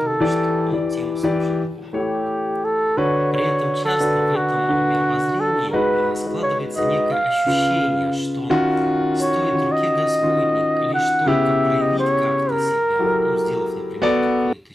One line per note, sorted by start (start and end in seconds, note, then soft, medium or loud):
0.00 0.23 D#3 medium
0.00 0.23 D#4 medium
0.00 0.23 F#4 medium
0.00 0.23 C#5 medium
0.07 0.75 A4 medium
0.20 0.66 E3 medium
0.20 0.66 E4 medium
0.20 0.67 G4 medium
0.20 0.67 D5 medium
0.72 1.18 E3 medium
0.72 1.18 E4 medium
0.72 1.19 G4 medium
0.72 1.19 D5 medium
1.23 1.59 E3 medium
1.23 1.59 E4 medium
1.23 1.59 G4 medium
1.23 1.59 D5 medium
1.93 2.84 A3 medium
1.93 2.85 E4 medium
1.93 2.85 G4 medium
1.93 2.66 G4 medium
1.93 2.85 C#5 medium
2.65 2.99 A4 medium
2.97 3.88 D3 medium
2.97 3.88 D4 medium
2.97 3.89 F#4 medium
2.97 3.89 B4 loud
2.97 3.32 C#5 medium
3.34 3.81 C#5 medium
3.85 4.38 A4 medium
4.00 4.61 D3 medium
4.00 4.61 D4 medium
4.00 4.62 F#4 medium
4.00 4.62 B4 medium
4.36 5.42 F#4 loud
4.69 5.61 D3 medium
4.69 5.61 D4 medium
4.69 5.61 F#4 medium
4.69 5.61 B4 medium
5.40 5.67 A4 medium
5.70 6.19 G#3 medium
5.70 6.19 D#4 medium
5.70 6.19 F#4 medium
5.70 5.76 A#4 medium
5.70 6.19 B4 medium
5.75 6.16 B4 medium
6.26 6.71 G#3 medium
6.26 6.72 D#4 medium
6.26 6.72 F#4 medium
6.26 6.72 B4 medium
6.43 6.58 C#5 medium
6.76 7.12 G#3 medium
6.76 7.12 D#4 medium
6.76 7.12 F#4 medium
6.76 7.13 B4 medium
6.76 7.14 D#5 medium
7.12 8.16 F5 loud
7.46 8.38 C#3 medium
7.46 8.38 C#4 medium
7.46 8.38 F4 medium
7.46 8.38 B4 medium
8.50 9.41 D#3 loud
8.50 9.41 C#4 loud
8.50 9.41 F4 medium
8.50 9.42 F#4 loud
9.21 9.74 C#5 medium
9.53 10.14 D#3 medium
9.53 10.14 C#4 medium
9.53 10.14 F4 medium
9.53 10.14 F#4 medium
9.72 10.93 D#5 loud
10.22 11.14 D#3 medium
10.22 11.14 C#4 medium
10.22 11.14 F4 medium
10.22 11.14 F#4 medium
10.94 11.30 F#5 loud
11.26 12.48 C#3 medium
11.26 12.48 B3 medium
11.26 12.48 E4 medium
11.26 12.49 G4 loud
11.26 11.83 E5 loud
11.81 11.97 D#5 medium
11.99 12.53 C#5 medium
12.51 13.70 A#4 medium
12.99 13.90 F#3 medium
12.99 13.91 E4 medium
12.99 13.91 G4 medium
12.99 13.06 A4 medium
13.07 13.94 A#4 medium
14.02 14.53 B3 loud
14.02 14.53 F#4 loud
14.02 14.53 A4 loud
14.02 14.53 D5 loud